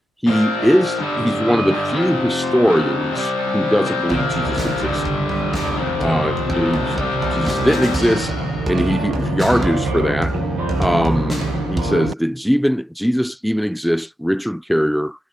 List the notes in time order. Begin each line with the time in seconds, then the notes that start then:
0.27 A#2 F3 A#3
0.51 A#4
0.76 D4
0.99 G2 D3 G3
1.24 G4
1.48 B4
1.71 G2 D3 G3 G4
1.94 F2 C3 F3
2.20 F3
2.43 C5
2.66 F2 C3 F3 C4
2.91 G3
3.13 C3 G3
3.17 C4
3.38 A4
3.63 G4
3.86 C3 G3 C4 A4
4.09 A#1 A#2 F3 A#3, kick, floor tom
4.34 A#4
4.45 floor tom
4.57 A#1 D4, kick, snare
4.81 G1 G2 D3 G3, floor tom
5.05 G1 G4, kick
5.29 G1 B4, floor tom
5.52 E1 G2 D3 G4, kick, snare, mid tom
5.56 G3
5.65 floor tom
5.75 F1 F2 C3 F3
6.01 F1 F3, kick, floor tom
6.25 C5
6.37 floor tom
6.49 F1 F2 C3 F3 C4, kick
6.73 B1 G3, floor tom, mid tom
6.97 C2 C3 G3 C4, kick
7.22 C2 A4, floor tom, mid tom
7.46 C2 G4, kick, snare, mid tom
7.59 floor tom
7.68 B1 C3 G3 C4 A4, snare
7.82 snare
7.94 A#1 A#2 F3 A#3, kick, floor tom, crash
8.17 A#2 F3
8.29 floor tom
8.42 A#1 A#2 F3
8.66 G1 G3 A3 D4, kick
8.78 floor tom
8.90 G1 G3 A3 D4
9.13 G1 G3 A3, floor tom
9.37 E1 G3 A3, snare
9.50 floor tom
9.62 F1 F3 G3 C4, kick
9.86 F1 F3 G3 C4, floor tom
10.11 F1 F3 G3
10.22 floor tom
10.34 F2 F3 G3
10.58 F3 G3 C4
10.69 floor tom
10.81 C2 C3 E3 G3, kick
11.05 C2 C3 E3, floor tom
11.29 C2 C3 E3, snare
11.41 floor tom
11.53 A1 C3 E3
11.77 A#1 A#2 F3 A#3, kick, floor tom
12.02 A#2 F3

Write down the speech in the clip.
He is he's one of the few historians who doesn't believe Jesus existed. Uh, he believes Jesus didn't exist, and he he, he argues for that. Um, he says, "Did Jesus even exist?" Richard Carrier,